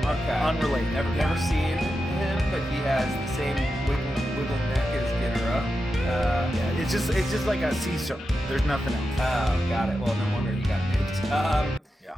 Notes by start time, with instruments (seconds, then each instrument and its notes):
0.03 fingered electric bass A#1, distorted electric guitar A#2 F3 A#3 D4, lead electric guitar F5, kick, crash
0.33 fingered electric bass A#1, distorted electric guitar A#2 F3 A#3
0.50 lead electric guitar D#5
0.61 fingered electric bass A#1, distorted electric guitar A#2 F3 A#3, lead electric guitar A#5, snare, crash
0.91 fingered electric bass E1, distorted electric guitar A#2 F3 A#3
1.20 fingered electric bass F1, distorted electric guitar F2 C3 F3 G#3 C4, lead electric guitar G#5, kick, crash
1.50 fingered electric bass F1, distorted electric guitar F2 C3 F3, kick
1.64 lead electric guitar G5
1.79 fingered electric bass F1, distorted electric guitar F2 C3 F3, lead electric guitar G#5, snare, crash
2.10 fingered electric bass D2, distorted electric guitar F2 C3 F3
2.37 fingered electric bass C2, distorted electric guitar C3 G3 C4, lead electric guitar D#5, kick, crash
2.42 distorted electric guitar D#4
2.70 fingered electric bass C2, distorted electric guitar C3 G3 C4
2.97 fingered electric bass G1, distorted electric guitar C3 G3 C4, lead electric guitar G5, snare, crash
3.28 fingered electric bass C2, distorted electric guitar C3 G3 C4
3.57 fingered electric bass C2, distorted electric guitar C3 G3 C4, lead electric guitar F5, kick, crash
3.73 snare
3.87 fingered electric bass C2, distorted electric guitar C3 G3 C4, kick
4.15 fingered electric bass C2, distorted electric guitar C3 G3 C4, lead electric guitar D#5, snare, crash
4.47 fingered electric bass A1, distorted electric guitar C3 G3 C4
4.75 fingered electric bass A#1, distorted electric guitar A#2 F3 A#3 D4, lead electric guitar D5, kick, crash
5.05 fingered electric bass A#1, distorted electric guitar A#2 F3 A#3
5.35 fingered electric bass A#1, distorted electric guitar A#2 F3 A#3, lead electric guitar F5, snare, crash
5.64 fingered electric bass A#1, distorted electric guitar A#2 F3 A#3
5.94 fingered electric bass F1, distorted electric guitar F2 C3 F3 G#3 C4, lead electric guitar C5, kick, crash
6.09 snare
6.23 fingered electric bass F1, distorted electric guitar F2 C3 F3, kick
6.52 fingered electric bass F1, distorted electric guitar F2 C3 F3, snare, crash
6.82 fingered electric bass B1, distorted electric guitar F2 C3 F3, snare
6.98 snare
7.12 fingered electric bass C2, distorted electric guitar C3 G3 C4, kick, crash
7.71 fingered electric bass D#2, distorted electric guitar D#3 A#3 D#4, snare, crash
8.00 muted fingered electric bass stroke, muted distorted electric guitar stroke
8.29 fingered electric bass C2, distorted electric guitar C3 G3 C4, kick, crash
8.59 fingered electric bass C#2, distorted electric guitar C#3 G#3 C#4, kick
8.88 snare, crash
9.18 fingered electric bass C2, distorted electric guitar C3 G3 C4, kick, crash
9.47 fingered electric bass F2, distorted electric guitar F3 C4 F4, kick, crash
9.77 fingered electric bass C2, distorted electric guitar C3 G3
10.05 fingered electric bass G#2, distorted electric guitar G#3 D#4 G#4, snare, crash
10.35 fingered electric bass C2, distorted electric guitar C3 G3
10.63 fingered electric bass F#2, distorted electric guitar F#3 C#4 F#4, kick, crash
10.93 fingered electric bass G2, distorted electric guitar G3 D4 G4, kick
11.23 snare, crash
11.52 fingered electric bass C2, distorted electric guitar C3 G3 C4, kick